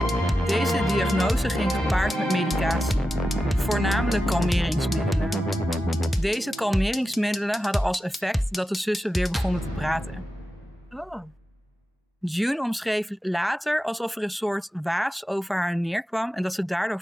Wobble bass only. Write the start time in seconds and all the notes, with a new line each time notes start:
Already playing: A#1
0.19 F2
0.80 C#2
1.00 C#2
1.30 C2
1.50 C2
1.80 C#2
2.50 G1
2.71 C2
2.91 F1
3.11 F1
3.42 C2
4.02 G#1
4.22 G#1
4.52 C2
4.72 C2
5.03 G2
5.63 E2
5.83 E2